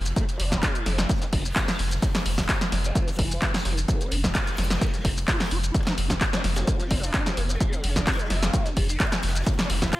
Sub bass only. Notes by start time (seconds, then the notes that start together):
Already playing: F1
0.40 F1
0.86 F1
1.33 F1
1.79 F1
2.26 F1
2.72 F1
3.19 F1
3.65 F1
4.12 F1
4.58 F1
5.05 F1
5.51 F1
5.98 F1
6.44 F1
6.91 F1
7.37 F1
7.84 F1
8.30 F1
8.77 F1
9.23 F1
9.70 F1